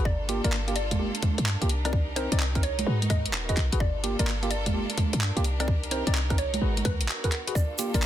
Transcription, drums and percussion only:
0.05 kick loud
0.29 open hi-hat loud
0.44 closed hi-hat medium
0.52 clap loud
0.68 closed hi-hat soft
0.76 open hi-hat loud
0.91 kick medium
0.91 closed hi-hat medium
0.91 high conga medium
1.15 closed hi-hat medium
1.22 kick loud
1.22 open hi-hat loud
1.22 high conga medium
1.38 closed hi-hat medium
1.46 clap loud
1.62 closed hi-hat medium
1.69 open hi-hat loud
1.85 cross-stick medium
1.85 closed hi-hat medium
1.93 kick loud
2.16 open hi-hat loud
2.32 closed hi-hat medium
2.40 clap loud
2.55 kick loud
2.55 closed hi-hat soft
2.63 open hi-hat loud
2.79 closed hi-hat medium
2.79 high conga medium
3.02 closed hi-hat medium
3.02 high conga medium
3.10 kick loud
3.10 cross-stick medium
3.10 open hi-hat loud
3.26 closed hi-hat medium
3.33 clap loud
3.33 open hi-hat medium
3.49 kick medium
3.49 closed hi-hat medium
3.57 clap medium
3.57 open hi-hat loud
3.72 closed hi-hat medium
3.80 kick loud
4.04 open hi-hat loud
4.19 closed hi-hat medium
4.27 clap loud
4.43 closed hi-hat soft
4.51 open hi-hat loud
4.66 kick medium
4.66 closed hi-hat medium
4.66 high conga medium
4.90 closed hi-hat medium
4.98 kick loud
4.98 open hi-hat loud
4.98 high conga medium
5.13 closed hi-hat medium
5.21 clap loud
5.37 closed hi-hat medium
5.44 open hi-hat loud
5.60 cross-stick medium
5.60 closed hi-hat medium
5.68 kick loud
5.83 closed hi-hat soft
5.91 open hi-hat loud
6.07 closed hi-hat medium
6.15 clap loud
6.30 kick loud
6.30 cross-stick medium
6.30 closed hi-hat soft
6.38 open hi-hat loud
6.54 closed hi-hat medium
6.54 high conga medium
6.77 closed hi-hat medium
6.77 high conga medium
6.85 kick loud
6.85 cross-stick medium
6.85 open hi-hat loud
7.01 closed hi-hat medium
7.08 clap loud
7.08 open hi-hat medium
7.24 kick medium
7.24 closed hi-hat medium
7.32 clap medium
7.32 open hi-hat loud
7.47 closed hi-hat medium
7.55 kick loud
7.55 shaker medium
7.78 open hi-hat loud
7.78 shaker loud
7.94 closed hi-hat medium
7.94 shaker soft
8.02 clap loud
8.02 shaker soft

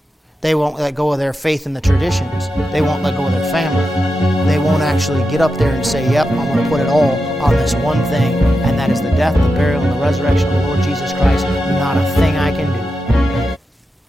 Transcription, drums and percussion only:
1.85 taiko medium
2.56 taiko soft
5.60 taiko soft
7.47 taiko medium
8.41 taiko medium
8.64 taiko low-mid medium
8.88 taiko high medium
9.12 taiko low medium
9.35 taiko medium
10.29 taiko medium
11.23 taiko medium
12.16 taiko medium
13.10 taiko medium

